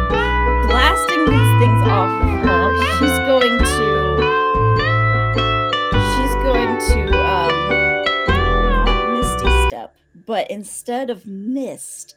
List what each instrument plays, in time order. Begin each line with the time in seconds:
Already playing: ukulele E4 B4, pedal steel guitar D5
0.10 upright bass B1, ukulele D4 E4 G#4 B4, vibraphone G#4
0.14 pedal steel guitar B4
0.46 ukulele D4 E4 B4
0.68 ukulele D4 E4 G#4 B4, vibraphone B4, pedal steel guitar E5
1.04 vibraphone B4
1.09 pedal steel guitar D5
1.26 upright bass A1, ukulele C4 E4 A4 C5, vibraphone E4
1.31 pedal steel guitar B4
1.62 ukulele C4 E4 C5
1.85 ukulele C4 E4 A4 C5, vibraphone E4
1.89 pedal steel guitar A4
2.20 upright bass E2, ukulele C4 E4 C5
2.34 pedal steel guitar G4
2.43 upright bass E2, ukulele C4 E4 A4 C5, vibraphone A4
2.47 pedal steel guitar C5
2.78 ukulele C4 E4 C5, vibraphone C5, pedal steel guitar E5
3.01 ukulele C4 E4 A4 C5, vibraphone C5, pedal steel guitar F#5
3.37 vibraphone C5
3.41 pedal steel guitar E5
3.59 upright bass D2, ukulele D4 F#4 A4 C5, vibraphone A4
3.63 pedal steel guitar D5
3.94 ukulele D4 F#4 C5
4.17 ukulele D4 F#4 A4 C5, vibraphone A4
4.22 pedal steel guitar C5
4.54 upright bass A1, ukulele D4 F#4 C5
4.76 upright bass A1, ukulele D4 F#4 A4 C5, vibraphone C5, pedal steel guitar E5
5.13 ukulele D4 F#4 C5
5.34 ukulele D4 F#4 A4 C5, vibraphone C5
5.38 pedal steel guitar E5
5.69 vibraphone B4, pedal steel guitar D5
5.91 upright bass G1, ukulele D4 F#4 G4 B4, vibraphone G4, pedal steel guitar B4
6.30 ukulele D4 F#4 B4
6.50 ukulele D4 G4, vibraphone F#4
6.54 ukulele F#4 B4, pedal steel guitar A4
6.88 upright bass D2, ukulele D4 F#4 B4
7.07 upright bass D2, vibraphone G4, ukulele G4
7.12 ukulele D4 F#4 B4, pedal steel guitar B4
7.44 ukulele D4 F#4 B4, vibraphone B4
7.50 pedal steel guitar D5
7.67 ukulele D4 F#4 G4 B4, vibraphone D5
7.71 pedal steel guitar F#5
8.04 vibraphone C5, pedal steel guitar E5
8.26 upright bass E1, ukulele E4 F#4 G4 B4, vibraphone B4, pedal steel guitar D5
8.63 ukulele E4 F#4 B4
8.75 pedal steel guitar C5
8.86 ukulele E4 F#4 G4 B4, vibraphone B4, pedal steel guitar D5
9.22 upright bass B1, ukulele E4 F#4 B4
9.44 upright bass B1, ukulele E4 F#4 G4 B4, vibraphone G4, pedal steel guitar B4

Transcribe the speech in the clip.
blasting these things off of her. Uh-huh, She's uh-huh. going to. She's going to um not misty step, but instead of mist,